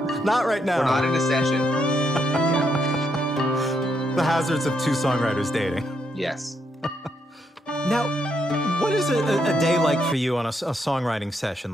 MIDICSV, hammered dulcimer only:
0, 0, Header, 1, 2, 480
1, 0, Start_track
1, 0, Tempo, 820793
1, 50, Time_signature, 4, 2, 24, 8
1, 1970, Tempo, 863309
1, 3890, Tempo, 845070
1, 5765, End_track
2, 0, Start_track
2, 0, Title_t, "Hammered dulcimer"
2, 0, Program_c, 0, 15
2, 0, Note_on_c, 0, 60, 60
2, 0, Note_on_c, 0, 62, 43
2, 0, Note_on_c, 0, 64, 74
2, 521, Note_off_c, 0, 60, 0
2, 524, Note_on_c, 0, 60, 64
2, 888, Note_off_c, 0, 60, 0
2, 891, Note_on_c, 0, 60, 62
2, 1005, Note_off_c, 0, 62, 0
2, 1007, Note_on_c, 0, 62, 72
2, 1366, Note_off_c, 0, 64, 0
2, 1368, Note_on_c, 0, 64, 79
2, 1480, Note_off_c, 0, 62, 0
2, 1482, Note_on_c, 0, 62, 76
2, 1554, Note_off_c, 0, 62, 0
2, 1556, Note_on_c, 0, 62, 77
2, 1844, Note_off_c, 0, 62, 0
2, 1846, Note_on_c, 0, 62, 64
2, 1966, Note_off_c, 0, 60, 0
2, 1968, Note_on_c, 0, 60, 65
2, 3330, Note_off_c, 0, 64, 0
2, 3927, Note_off_c, 0, 62, 0
2, 4200, Note_off_c, 0, 60, 0
2, 4373, Note_on_c, 0, 62, 66
2, 4852, Note_off_c, 0, 62, 0
2, 4854, Note_on_c, 0, 62, 67
2, 5208, Note_on_c, 0, 60, 66
2, 5272, Note_off_c, 0, 60, 0
2, 5274, Note_on_c, 0, 60, 63
2, 5315, Note_on_c, 0, 64, 83
2, 5357, Note_off_c, 0, 64, 0
2, 5360, Note_on_c, 0, 64, 57
2, 5396, Note_off_c, 0, 64, 0
2, 5398, Note_on_c, 0, 64, 61
2, 5438, Note_off_c, 0, 64, 0
2, 5440, Note_on_c, 0, 64, 51
2, 5480, Note_off_c, 0, 64, 0
2, 5482, Note_on_c, 0, 64, 64
2, 5531, Note_off_c, 0, 64, 0
2, 5534, Note_on_c, 0, 64, 54
2, 5555, Note_off_c, 0, 64, 0
2, 5557, Note_on_c, 0, 64, 65
2, 5617, Note_off_c, 0, 64, 0
2, 5620, Note_on_c, 0, 64, 59
2, 5666, Note_off_c, 0, 62, 0
2, 5669, Note_on_c, 0, 62, 63
2, 5765, Note_off_c, 0, 60, 0
2, 5765, Note_off_c, 0, 62, 0
2, 5765, Note_off_c, 0, 64, 0
2, 5765, End_track
0, 0, End_of_file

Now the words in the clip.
not right now. We're not in a session. Yeah. the hazards of two songwriters dating. Yes. now, what is a, a, day like for you on a, a, songwriting session?